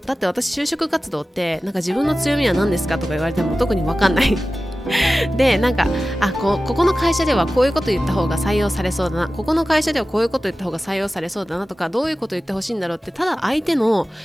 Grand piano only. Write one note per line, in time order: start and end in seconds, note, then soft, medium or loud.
1.90 2.05 G4 medium
1.90 2.04 G5 medium
2.05 2.52 E4 medium
2.05 2.50 E5 medium
2.54 2.84 E3 medium
2.54 2.84 G3 soft
2.54 2.84 B3 medium
2.54 2.85 D4 medium
2.54 2.86 D5 medium
2.89 3.35 C4 medium
2.89 3.39 C5 medium
3.37 3.51 F3 medium
3.37 3.51 A3 medium
3.37 3.51 B3 medium
3.37 3.51 D4 medium
3.37 3.54 E5 medium
3.41 3.53 E4 medium
3.53 3.85 F4 medium
3.53 3.84 F5 medium
3.88 4.34 G4 medium
3.88 4.33 G5 medium
4.02 4.33 F3 medium
4.02 4.33 A3 medium
4.02 4.33 B3 medium
4.02 4.33 D4 medium
4.86 4.99 E3 medium
4.86 4.99 G3 medium
4.86 5.00 B3 medium
4.86 5.00 E4 medium
4.86 5.01 G4 medium
4.86 5.01 G5 medium
5.01 5.48 E4 medium
5.01 5.52 E5 medium
5.51 5.83 D4 medium
5.51 5.85 D5 medium
5.84 5.98 E3 medium
5.84 5.98 G3 medium
5.84 5.98 B3 medium
5.84 6.31 C4 medium
5.84 5.98 D4 medium
5.84 6.30 C5 medium
6.34 6.49 A4 medium
6.34 6.50 A5 medium
6.49 6.82 G4 medium
6.49 6.84 G5 medium
6.84 7.30 C5 medium
6.84 7.29 C6 loud
7.33 7.46 E3 medium
7.33 7.46 G3 medium
7.33 7.46 B3 medium
7.33 7.47 D4 medium
7.85 11.83 C3 medium
7.93 11.91 B3 medium
7.98 11.99 D4 medium
7.98 11.92 C6 medium
8.10 12.08 E4 medium